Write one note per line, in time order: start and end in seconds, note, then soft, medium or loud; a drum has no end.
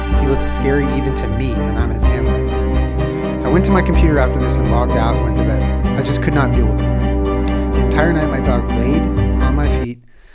0.00 2.02 B1 medium
0.00 1.99 G3 medium
0.00 1.82 D4 medium
0.00 2.03 D4 medium
0.00 1.79 G4 medium
0.00 1.99 G4 medium
0.00 2.02 D5 medium
0.00 1.79 G5 medium
0.11 0.20 B2 medium
0.11 0.34 D3 soft
0.11 0.26 G3 medium
0.11 taiko medium
0.35 0.44 B2 soft
0.35 0.43 D3 soft
0.35 0.50 D4 soft
0.59 0.68 B2 soft
0.59 0.67 G3 soft
0.59 0.74 B3 medium
0.83 0.91 B2 soft
0.83 1.06 D3 soft
0.83 0.97 G3 medium
0.83 1.98 D5 soft
0.83 1.98 D6 soft
1.07 1.16 B2 soft
1.07 1.15 D3 soft
1.07 1.21 G4 soft
1.30 1.40 B2 soft
1.30 1.39 G3 soft
1.30 1.45 B3 medium
1.30 taiko low-mid medium
1.54 1.64 B2 soft
1.54 1.77 D3 soft
1.54 1.69 G3 medium
1.54 taiko low-mid medium
1.79 1.87 B2 soft
1.79 1.88 D3 soft
1.79 1.93 G4 medium
1.79 taiko low medium
2.02 5.84 C2 medium
2.02 2.45 C2 medium
2.02 5.79 G2 medium
2.02 2.17 C3 medium
2.02 2.45 C3 medium
2.02 5.79 G3 medium
2.02 5.80 G3 medium
2.02 2.12 G3 medium
2.02 5.80 G3 medium
2.02 5.79 D#4 medium
2.02 5.80 D#4 medium
2.02 5.80 G4 medium
2.02 2.12 G4 medium
2.02 2.12 D#5 medium
2.02 5.80 G5 medium
2.02 3.42 C6 soft
2.02 taiko medium
2.26 2.36 G3 medium
2.26 2.35 G4 soft
2.26 2.34 D#5 medium
2.49 2.92 C2 medium
2.49 2.92 C3 medium
2.49 2.59 G3 medium
2.49 2.65 C4 medium
2.49 2.60 G4 medium
2.49 2.57 D#5 medium
2.73 2.88 C3 medium
2.73 2.83 G3 soft
2.73 2.83 G4 medium
2.73 2.82 D#5 soft
2.73 taiko medium
2.98 3.40 C2 medium
2.98 3.40 C3 medium
2.98 3.12 D#3 medium
2.98 3.06 G3 medium
2.98 3.06 G4 medium
2.98 3.07 D#5 medium
3.21 3.29 G3 soft
3.21 3.37 G3 medium
3.21 3.31 G4 medium
3.21 3.30 D#5 medium
3.45 3.88 C2 medium
3.45 3.87 C3 medium
3.45 3.60 C3 medium
3.45 3.54 G3 soft
3.45 3.55 G4 soft
3.45 3.53 D#5 medium
3.69 3.77 G3 soft
3.69 3.79 G4 soft
3.69 3.77 D#5 medium
3.69 4.88 B5 medium
3.93 4.35 C2 medium
3.93 4.08 C3 medium
3.93 4.35 C3 medium
3.93 4.01 G3 medium
3.93 4.02 G4 medium
3.93 4.01 D#5 medium
3.93 taiko medium
4.16 4.25 G3 soft
4.16 4.26 G4 soft
4.16 4.24 D#5 soft
4.40 4.83 C2 medium
4.40 4.82 C3 medium
4.40 4.48 G3 medium
4.40 4.55 C4 medium
4.40 4.50 G4 soft
4.40 4.48 D#5 soft
4.40 5.80 D#6 soft
4.64 4.78 C3 medium
4.64 4.73 G3 soft
4.64 4.74 G4 medium
4.64 4.73 D#5 soft
4.64 taiko medium
4.88 5.30 C2 medium
4.88 5.30 C3 medium
4.88 5.02 D#3 medium
4.88 4.96 G3 medium
4.88 4.99 G4 medium
4.88 6.28 B4 soft
4.88 4.97 D#5 medium
4.88 6.28 B5 medium
5.12 5.26 G3 medium
5.12 5.20 G3 soft
5.12 5.22 G4 soft
5.12 5.21 D#5 medium
5.35 5.78 C2 medium
5.35 5.50 C3 medium
5.35 5.78 C3 medium
5.35 5.44 G3 medium
5.35 5.45 G4 medium
5.35 5.44 D#5 medium
5.59 5.67 G3 soft
5.59 5.69 G4 medium
5.59 5.69 D#5 soft
5.82 9.66 B1 medium
5.82 6.25 B1 medium
5.82 9.48 G2 medium
5.82 6.26 B2 medium
5.82 5.90 G3 medium
5.82 5.97 G3 medium
5.82 9.48 G3 medium
5.82 9.60 G3 medium
5.82 9.48 G3 medium
5.82 9.64 D4 medium
5.82 9.48 D4 medium
5.82 9.60 G4 medium
5.82 5.92 G4 medium
5.82 5.92 D5 medium
5.82 9.61 G5 medium
5.82 taiko medium
6.07 6.15 G3 soft
6.07 6.16 G4 medium
6.07 6.15 D5 soft
6.30 6.73 B1 medium
6.30 6.73 B2 medium
6.30 6.38 G3 medium
6.30 6.40 G4 medium
6.30 6.46 G4 medium
6.30 6.39 D5 medium
6.53 6.69 G3 medium
6.53 6.64 G3 soft
6.53 6.64 G4 medium
6.53 6.61 D5 soft
6.53 taiko medium
6.78 7.21 B1 medium
6.78 7.21 B2 medium
6.78 6.86 G3 medium
6.78 6.93 B3 medium
6.78 6.86 G4 medium
6.78 6.86 D5 medium
7.01 7.11 G3 medium
7.01 7.16 D4 medium
7.01 7.11 G4 soft
7.01 7.09 D5 medium
7.25 7.68 B1 medium
7.25 7.68 B2 medium
7.25 7.41 G3 medium
7.25 7.34 G3 medium
7.25 7.34 G4 medium
7.25 7.33 D5 medium
7.49 7.58 G3 medium
7.49 7.58 G4 soft
7.49 7.57 D5 medium
7.73 8.16 B1 medium
7.73 8.16 B2 medium
7.73 7.88 G3 medium
7.73 7.82 G3 medium
7.73 7.82 G4 medium
7.73 7.81 D5 medium
7.73 taiko medium
7.97 8.06 G3 medium
7.97 8.06 G4 medium
7.97 8.05 D5 medium
8.20 8.64 B1 medium
8.20 8.63 B2 medium
8.20 8.29 G3 medium
8.20 8.29 G4 medium
8.20 8.36 G4 medium
8.20 8.28 D5 medium
8.20 9.60 D6 medium
8.44 8.53 G3 medium
8.44 8.60 G3 medium
8.44 8.53 G4 medium
8.44 8.52 D5 medium
8.44 taiko medium
8.69 9.12 B1 medium
8.69 9.11 B2 medium
8.69 8.77 G3 medium
8.69 8.83 B3 medium
8.69 8.77 G4 medium
8.69 8.77 D5 medium
8.91 9.01 G3 medium
8.91 9.07 D4 medium
8.91 9.02 G4 soft
8.91 8.99 D5 medium
8.91 taiko high medium
9.16 9.59 B1 medium
9.16 9.59 B2 medium
9.16 9.25 G3 medium
9.16 9.31 G3 medium
9.16 9.26 G4 medium
9.16 9.24 D5 medium
9.16 taiko low-mid medium
9.39 9.49 G3 soft
9.39 9.49 G4 soft
9.39 9.47 D5 medium
9.39 9.84 G6 medium
9.39 taiko low medium
9.63 9.84 C2 medium
9.63 9.84 G2 medium
9.63 9.78 C3 medium
9.63 9.84 C3 medium
9.63 9.72 G3 medium
9.63 9.84 G3 medium
9.63 9.84 D#4 medium
9.63 9.72 G4 medium
9.63 9.84 G4 medium
9.63 9.71 D#5 medium
9.63 9.84 G5 medium
9.63 taiko medium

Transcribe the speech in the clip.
He looks scary even to me, and I'm his handler. I went to my computer after this and logged out and went to bed. I just could not deal with it. The entire night, my dog laid on my feet